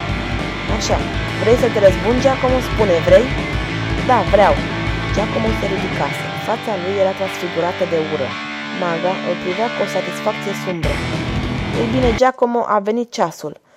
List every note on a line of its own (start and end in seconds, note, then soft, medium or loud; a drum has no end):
0.00 1.14 D4 loud
0.08 0.34 G1 medium
0.08 0.23 G2 medium
0.08 0.24 D3 medium
0.08 0.24 G3 loud
0.08 kick loud
0.08 open hi-hat medium
0.24 0.39 G2 medium
0.24 0.39 D3 loud
0.24 0.38 G3 medium
0.32 kick medium
0.39 0.64 G1 medium
0.39 0.52 G2 medium
0.39 0.53 D3 medium
0.39 0.53 G3 loud
0.39 snare loud
0.39 open hi-hat medium
0.53 0.68 G2 medium
0.53 0.68 D3 medium
0.53 0.67 G3 medium
0.68 0.81 G2 medium
0.68 0.82 G2 medium
0.68 0.82 D3 medium
0.68 0.82 G3 medium
0.68 kick loud
0.68 open hi-hat medium
0.83 0.97 G1 medium
0.83 0.98 G2 loud
0.83 0.98 D3 loud
0.83 0.97 G3 loud
0.91 kick loud
0.98 1.11 G1 medium
0.98 1.13 G2 medium
0.98 1.12 D3 medium
0.98 1.13 G3 loud
0.98 snare loud
0.98 open hi-hat medium
1.13 1.27 A1 medium
1.13 1.28 A2 medium
1.13 1.28 E3 loud
1.13 1.29 A3 loud
1.13 kick loud
1.28 1.54 A1 medium
1.28 1.43 A2 medium
1.28 1.42 E3 loud
1.28 1.43 A3 loud
1.28 crash loud
1.43 1.56 A2 medium
1.43 1.57 E3 medium
1.43 1.58 A3 loud
1.51 kick medium
1.58 1.84 A1 medium
1.58 1.72 A2 loud
1.58 1.72 E3 loud
1.58 1.71 A3 loud
1.58 snare loud
1.58 open hi-hat medium
1.72 1.86 A2 medium
1.72 1.87 E3 medium
1.72 1.87 A3 medium
1.87 2.03 A2 medium
1.87 2.01 A2 medium
1.87 2.02 E3 medium
1.87 2.01 A3 medium
1.87 kick loud
1.87 open hi-hat medium
2.02 2.15 A1 medium
2.02 2.17 A2 medium
2.02 2.18 E3 loud
2.02 2.19 A3 medium
2.11 kick loud
2.18 2.31 A1 medium
2.18 2.33 A2 medium
2.18 2.33 E3 medium
2.18 2.32 A3 loud
2.18 snare loud
2.18 open hi-hat medium
2.32 2.45 A1 medium
2.32 2.48 A2 medium
2.32 2.48 E3 medium
2.32 2.49 A3 loud
2.48 2.73 A1 medium
2.48 2.64 A2 medium
2.48 2.63 E3 loud
2.48 2.62 A3 loud
2.48 kick loud
2.48 open hi-hat medium
2.63 2.77 A2 medium
2.63 2.78 E3 medium
2.63 2.79 A3 loud
2.71 kick medium
2.78 3.03 A1 medium
2.78 2.94 A2 loud
2.78 2.93 E3 medium
2.78 2.92 A3 loud
2.78 snare loud
2.78 open hi-hat medium
2.94 3.06 A2 medium
2.94 3.07 E3 medium
2.94 3.08 A3 medium
3.08 3.22 A2 medium
3.08 3.21 A2 loud
3.08 3.21 E3 medium
3.08 3.21 A3 medium
3.08 kick loud
3.08 open hi-hat medium
3.22 3.38 C#2 loud
3.22 3.36 A2 loud
3.22 3.37 E3 medium
3.22 3.36 A3 loud
3.31 kick medium
3.36 3.51 D2 medium
3.36 3.51 D3 loud
3.36 3.51 A3 loud
3.36 3.52 D4 loud
3.36 snare loud
3.36 open hi-hat medium
3.52 3.65 B1 medium
3.52 3.67 B2 medium
3.52 3.67 F#3 loud
3.52 3.67 B3 loud
3.52 kick loud
3.52 crash loud
3.67 3.92 A1 medium
3.67 3.82 A2 loud
3.67 3.81 E3 loud
3.67 3.80 A3 loud
3.82 3.95 A2 medium
3.82 3.97 E3 medium
3.82 3.97 A3 medium
3.90 kick loud
3.96 4.22 A1 medium
3.96 4.12 A2 loud
3.96 4.11 E3 loud
3.96 4.11 A3 loud
3.96 snare loud
3.96 open hi-hat medium
4.12 4.26 A2 medium
4.12 4.26 E3 medium
4.12 4.27 A3 medium
4.27 4.39 A2 loud
4.27 4.42 A2 medium
4.27 4.42 E3 loud
4.27 4.41 A3 loud
4.27 kick loud
4.27 open hi-hat medium
4.42 4.54 A1 loud
4.42 4.55 A2 medium
4.42 4.56 E3 loud
4.42 4.56 A3 loud
4.50 kick medium
4.56 4.69 A1 medium
4.56 4.72 A2 loud
4.56 4.71 E3 medium
4.56 4.71 A3 loud
4.56 snare loud
4.56 open hi-hat medium
4.70 4.83 A1 medium
4.70 4.85 A2 medium
4.70 4.86 E3 loud
4.70 4.87 A3 medium
4.87 5.12 A1 loud
4.87 5.02 A2 loud
4.87 5.01 E3 loud
4.87 5.01 A3 loud
4.87 kick loud
4.87 open hi-hat medium
5.02 5.16 A2 medium
5.02 5.16 E3 medium
5.02 5.17 A3 loud
5.09 kick loud
5.16 5.41 A1 medium
5.16 5.32 A2 loud
5.16 5.32 E3 loud
5.16 5.31 A3 loud
5.16 snare loud
5.16 open hi-hat medium
5.32 5.46 A2 medium
5.32 5.47 E3 medium
5.32 5.47 A3 medium
5.46 5.59 A2 loud
5.46 5.61 A2 medium
5.46 5.60 E3 medium
5.46 5.60 A3 medium
5.46 kick loud
5.46 snare medium
5.60 5.73 A1 loud
5.60 5.76 A2 medium
5.60 5.76 E3 loud
5.60 5.76 A3 loud
5.60 snare medium
5.76 5.89 F#1 loud
5.76 5.90 F#2 loud
5.76 5.91 C#3 loud
5.76 5.91 F#3 loud
5.76 snare medium
5.91 6.04 B1 medium
5.91 6.06 B2 medium
5.91 6.06 F#3 loud
5.91 6.06 B3 loud
5.91 snare medium
6.06 7.23 G2 loud
6.06 7.25 D3 loud
6.06 7.26 G3 loud
7.25 8.29 G2 loud
7.25 8.28 D3 loud
7.25 8.30 G3 loud
8.29 9.48 D3 loud
8.29 9.49 A3 loud
8.29 9.50 D4 loud
9.49 10.68 D3 loud
9.49 10.69 A3 loud
9.49 10.69 D4 loud
10.82 10.96 E1 loud
10.82 12.01 E2 medium
10.82 12.02 B2 loud
10.82 12.05 E3 loud
10.82 kick loud
10.82 crash loud
10.99 11.12 E1 loud
11.13 11.26 E1 medium
11.13 snare loud
11.13 open hi-hat medium
11.28 11.41 E1 loud
11.28 kick medium
11.36 kick loud
11.43 11.56 E1 loud
11.43 kick loud
11.43 open hi-hat medium
11.58 11.71 E1 loud
11.58 kick loud
11.73 11.86 B1 medium
11.73 snare loud
11.73 open hi-hat medium
11.88 12.01 E1 medium
12.02 12.16 E1 loud
12.02 12.18 E2 loud
12.02 12.18 B2 loud
12.02 12.18 E3 loud
12.02 kick loud
12.02 open hi-hat medium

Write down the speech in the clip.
Așa, vrei să te răzbuni, Giacomo? Spune, vrei? Da, vreau. Giacomo se ridicase. Fața lui era transfigurată de ură. Maga îl privea cu o satisfacție sumbră. Ei bine, Giacomo, a venit ceasul.